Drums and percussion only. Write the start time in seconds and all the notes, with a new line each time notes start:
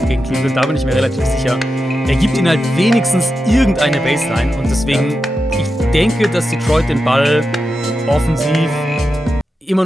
0.03 kick, cabasa
0.34 closed hi-hat, cabasa
0.48 cabasa
0.63 finger snap, cabasa
0.76 kick
0.90 closed hi-hat, cabasa
0.94 closed hi-hat
0.97 closed hi-hat
1.01 closed hi-hat
1.06 cabasa
1.11 cabasa
1.16 kick, cabasa
1.20 cabasa
1.25 cabasa
1.30 cabasa
1.47 closed hi-hat, cabasa
1.61 finger snap
1.77 cabasa
1.90 claves
1.95 claves
1.98 claves
2.01 claves
2.05 kick, closed hi-hat, cabasa
2.13 closed hi-hat
2.20 closed hi-hat, cabasa
2.27 closed hi-hat
2.35 cabasa
2.63 closed hi-hat, cabasa
2.79 cabasa
2.92 finger snap, cabasa
3.21 closed hi-hat, cabasa
3.36 cabasa
3.49 kick, cabasa
3.78 closed hi-hat, cabasa
3.93 finger snap, cabasa
4.08 cabasa
4.22 claves
4.35 kick, closed hi-hat, cabasa
4.52 cabasa
4.65 kick, cabasa
4.94 closed hi-hat, cabasa
5.10 cabasa
5.24 finger snap, cabasa
5.37 kick
5.52 closed hi-hat, cabasa, claves
5.67 cabasa
5.71 cabasa
5.74 cabasa
5.77 kick, cabasa
5.81 cabasa
6.09 closed hi-hat, cabasa
6.24 finger snap, cabasa
6.39 cabasa
6.53 claves
6.66 kick, closed hi-hat, cabasa
6.69 closed hi-hat
6.71 closed hi-hat
6.74 closed hi-hat
6.76 closed hi-hat
6.79 closed hi-hat
6.96 cabasa
7.25 closed hi-hat, cabasa, claves
7.42 cabasa
7.54 finger snap, cabasa
7.83 closed hi-hat, cabasa
7.99 cabasa
8.11 kick, cabasa
8.40 closed hi-hat, cabasa
8.55 finger snap, cabasa
8.71 cabasa
8.85 claves
8.88 claves
8.90 claves
8.92 claves
8.94 claves
8.96 kick, closed hi-hat, claves
9.14 cabasa
9.27 kick, cabasa